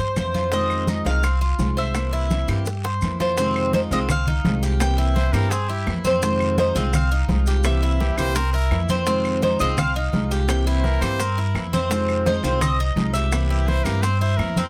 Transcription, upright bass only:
0.00 0.15 G2 medium
0.16 1.00 F2 medium
1.05 1.55 C2 medium
1.59 2.43 C2 medium
2.48 2.98 G2 medium
3.02 3.85 F2 medium
3.91 4.41 C2 medium
4.45 5.28 C2 loud
5.33 5.83 G2 loud
5.87 6.70 F2 loud
6.75 7.25 C2 loud
7.28 8.12 C2 medium
8.17 8.67 C2 medium
8.71 9.54 F2 medium
9.60 10.09 C2 medium
10.14 10.96 C2 medium
11.01 11.51 G2 loud
11.55 12.38 F2 medium
12.43 12.93 C2 medium
12.96 13.79 C2 loud
13.85 14.35 G2 medium
14.38 14.70 F2 medium

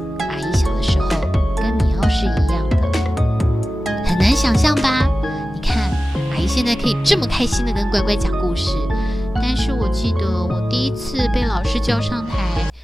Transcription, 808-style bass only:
0.54 0.87 F#1 loud
0.88 1.24 F#1 loud
1.23 1.33 F#2 loud
1.34 1.70 F#1 loud
1.68 1.79 C#2 loud
1.80 2.02 F#1 loud
2.03 2.36 A1 loud
2.37 2.70 A1 loud
2.71 3.15 E2 loud
3.17 3.39 A2 loud
3.40 3.62 A2 loud
4.20 4.45 G#1 loud
4.43 4.54 C2 loud
4.55 4.77 G#2 loud
5.00 5.22 G#1 loud
5.69 5.91 C#2 loud
5.92 6.14 C#2 loud
6.15 6.37 C#3 loud
6.38 6.60 C#2 loud
6.84 7.20 C#3 loud
7.18 7.29 G#2 loud
7.52 7.74 F#1 loud
7.75 7.97 F#1 loud
7.98 8.20 F#1 loud
8.21 8.57 F#1 loud
8.55 8.66 F#2 loud
8.67 8.89 F#1 loud
8.90 9.34 F#1 loud
9.36 9.58 A1 loud
9.59 9.81 A1 loud
9.81 10.03 A1 loud
10.04 10.48 E2 loud
10.50 10.94 A2 loud
11.19 11.41 G#1 loud
11.42 11.64 G#1 loud
11.65 11.87 G#1 loud
11.88 12.10 G#2 loud
12.33 12.55 G#1 loud
12.56 12.70 G#1 loud

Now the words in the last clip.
阿姨小的时候跟米奥是一样的，很难想象吧？你看，阿姨现在可以这么开心的跟乖乖讲故事。但是我记得我第一次被老师叫上台